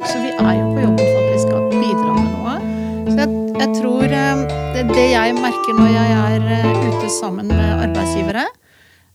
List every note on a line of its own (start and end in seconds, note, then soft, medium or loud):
0.00 0.39 B3 medium
0.05 0.09 F4 medium
0.09 1.00 E4 medium
0.39 1.55 A1 medium
0.39 0.81 A3 medium
0.82 1.25 A3 soft
0.98 1.72 C5 medium
1.27 1.69 A3 soft
1.70 2.13 A3 soft
1.70 2.17 B4 medium
2.14 3.36 E2 medium
2.14 2.58 A3 soft
2.14 3.52 A4 medium
2.59 3.05 A3 soft
3.06 3.53 A3 soft
3.54 3.99 A3 soft
4.00 5.16 D2 medium
4.00 4.87 D3 medium
4.49 4.93 F4 medium
4.88 5.59 D4 soft
4.88 5.60 F4 soft
4.88 5.60 A4 soft
4.94 5.33 A4 medium
5.37 5.81 G4 medium
5.77 6.90 A1 medium
5.77 6.61 A3 medium
5.81 6.69 F4 medium
6.63 7.32 D4 soft
6.63 7.32 F4 soft
6.63 7.32 A4 soft
6.74 6.81 G4 medium
6.82 6.90 F4 medium
6.92 6.99 E4 medium
7.01 7.08 F4 medium
7.50 8.31 E2 medium
7.50 8.31 E3 medium
7.95 8.31 E4 medium